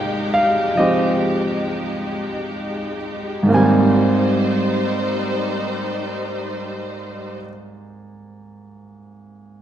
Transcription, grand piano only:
0.00 3.41 G#2 soft
0.00 3.49 C3 soft
0.00 3.44 D#3 soft
0.00 3.47 A#3 soft
0.00 0.79 G4 medium
0.00 3.50 C#5 medium
0.00 0.34 F5 medium
0.00 0.30 G5 medium
0.34 0.76 F5 medium
0.75 3.48 F3 soft
0.75 3.50 G#3 soft
0.75 3.49 C4 soft
0.75 3.50 D#4 soft
0.75 2.96 D#5 medium
0.79 3.46 G4 medium
0.79 3.46 C5 medium
3.43 7.35 G#2 medium
3.43 7.38 D#3 medium
3.49 7.41 A#3 medium
3.49 7.44 C4 medium
3.54 7.47 G3 medium
3.54 7.42 G#5 medium

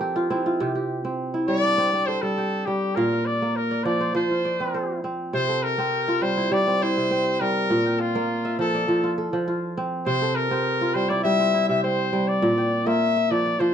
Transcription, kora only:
0.00 0.65 F3 medium
0.00 0.30 C4 medium
0.00 0.60 G4 medium
0.00 1.18 A4 medium
0.00 0.98 A#4 medium
0.00 0.75 C5 medium
0.00 0.52 D5 medium
0.16 0.46 F4 medium
0.30 1.04 C4 medium
0.30 1.33 E4 medium
0.46 1.40 F4 medium
0.60 2.94 C3 medium
0.60 0.75 G4 medium
0.75 2.17 G4 medium
1.05 1.77 C4 medium
1.34 2.91 E4 medium
1.48 2.21 G3 medium
1.64 3.31 D4 medium
1.78 1.93 C4 medium
1.93 3.73 C4 medium
2.08 3.03 A4 medium
2.23 2.66 G3 medium
2.38 3.79 G4 medium
2.67 3.02 G3 medium
2.97 4.20 A#2 medium
2.97 3.12 F5 medium
3.12 4.12 F5 medium
3.42 5.35 A#3 medium
3.71 4.45 D5 medium
3.85 4.13 F3 medium
4.01 4.74 C5 medium
4.15 5.39 F3 medium
4.31 5.82 F4 soft
4.45 5.56 D5 medium
4.60 5.04 C4 medium
4.74 5.93 C5 medium
5.04 5.78 C4 medium
5.33 6.96 C3 medium
5.49 6.80 A4 medium
5.78 6.67 C4 medium
5.78 7.19 G4 medium
6.08 6.88 F4 medium
6.22 6.50 G3 medium
6.37 6.82 E4 medium
6.51 7.40 G3 medium
6.67 7.10 C4 medium
6.82 8.21 E4 medium
6.97 7.75 C3 medium
7.11 8.91 C4 medium
7.41 7.75 G3 medium
7.70 8.94 A#2 medium
7.86 8.79 G5 medium
8.15 9.24 A#3 medium
8.15 9.15 F5 medium
8.45 8.94 E5 medium
8.59 8.87 F3 medium
8.75 9.85 D5 medium
8.88 9.32 F3 medium
9.04 9.47 F4 medium
9.18 10.21 A4 medium
9.33 10.12 F3 medium
9.48 10.81 F4 medium
9.77 10.51 C4 medium
10.06 11.68 C3 medium
10.22 11.54 A4 medium
10.51 11.39 C4 medium
10.51 11.92 G4 medium
10.81 11.60 F4 medium
10.95 11.24 G3 medium
11.10 11.54 E4 medium
11.25 12.12 G3 medium
11.40 11.83 C4 medium
11.54 12.93 E4 medium
11.69 12.47 C3 medium
11.84 13.64 C4 medium
12.13 12.47 G3 medium
12.42 13.65 A#2 medium
12.58 13.51 G5 medium
12.86 13.73 A#3 medium
12.86 13.73 F4 medium
13.16 13.66 E5 medium
13.31 13.59 F3 medium
13.46 13.73 D5 medium
13.60 13.73 F3 medium

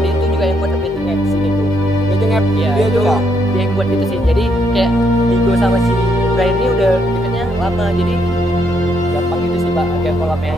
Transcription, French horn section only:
0.00 0.97 G4 medium
0.96 2.61 D4 medium
2.62 3.67 B3 medium
3.84 4.04 D4 medium
4.04 4.24 C4 medium
4.22 5.87 A#3 medium
5.89 7.53 G4 medium
7.54 10.28 F4 medium
10.45 10.56 C4 soft

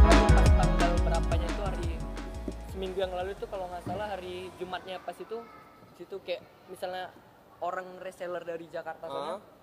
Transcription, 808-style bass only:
0.00 0.19 G#1 medium
0.29 0.44 G#1 medium
0.46 0.96 E1 loud
0.97 1.31 G#1 medium
1.32 1.65 F#1 medium
1.66 1.81 F#1 loud
1.83 2.33 F#1 loud
2.35 2.93 A1 medium
3.03 3.19 A1 medium
3.20 3.70 F#1 medium
3.72 3.90 A1 medium
3.89 4.22 C#2 medium
4.23 4.56 F#2 medium

